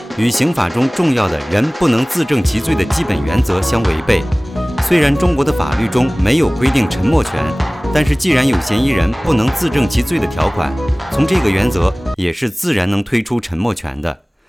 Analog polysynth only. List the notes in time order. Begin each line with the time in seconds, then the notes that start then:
0.10 F#3 A#3 C#4 F#4
0.33 F#3 A#3 C#4 G#4
0.57 B3 D#4
1.27 G#3 B3 D#4 G#4
1.97 G#3 B3 D#4 G#4
2.21 G#3 B3 D#4 G#4
2.44 E3 G#3 C#4 E4 G#4
3.04 E3 G#3 C#4 E4 F#4
3.61 E3 G#3 C#4 E4 A#4
4.08 F#3 B3 D#4 F#4 B4
4.68 F#3 B3 D#4 F#4 G#4
5.14 F#3 B3 D#4 F#4 B4
5.72 F#3 B3 D#4 F#4 C#5
5.96 F#3 A#3 C#4 F#4 A#4
6.78 F#3 A#3 C#4 F#4 A#4
7.36 F#3 A#3 C#4 F#4 A#4
7.84 F#3 A#3 C#4 F#4 G#4
8.43 G#3 B3 D#4 G#4 B4
8.90 G#3 B3 D#4 G#4 C#5
9.48 G#3 B3 D#4 G#4 B4
9.94 G#3 C#4 E4 G#4 C#5
10.53 G#3 C#4 E4 G#4 C#5
11.11 G#3 C#4 E4 G#4 C#5
11.58 F#3 B3 D#4 F#4 B4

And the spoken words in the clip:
与刑法中重要的人不能自证其罪的基本原则相违背。虽然中国的法律中没有规定沉默权，但是既然有嫌疑人不能自证其罪的条款。从这个原则也是自然能推出沉默权的，